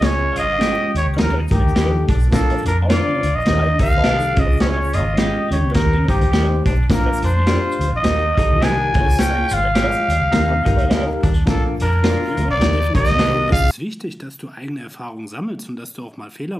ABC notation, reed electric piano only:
X:1
M:4/4
L:1/16
Q:"Swing" 1/4=105
K:Eblyd
V:1 name="Reed electric piano"
[_DF_A]3 z [_A,DF]2 z2 [EGB] z [EGB]2 z [EG=A]2 z | [DFB]2 z2 [DFc]2 z2 [EGB] z [EGB]2 z [EGA] [_DF_A]2- | [_DF_A]3 z [_A,DF]2 z2 [EGB] z [EGc]2 z [EGc]2 z | [DFB]2 z2 [DFG]2 z2 [EGB] z [EGA]2 z [EGB] [F_Ac_d]2- |
[F_Ac_d]3 z [_A,Fd]2 z2 [EGB] z [EGB]2 z [EGB]2 z | [DFB]2 z2 [DFB]2 z2 [EGB] z [EGB]2 z [EGB] [_DF_A]2 |]
V:2 name="Reed electric piano" clef=bass
_D,4 z4 E,6 z2 | B,,6 z2 E,6 _D,2- | _D,4 z4 E,6 z2 | B,,6 z2 E,6 _D,2- |
_D,4 z12 | B,,6 z2 E,6 _D,2 |]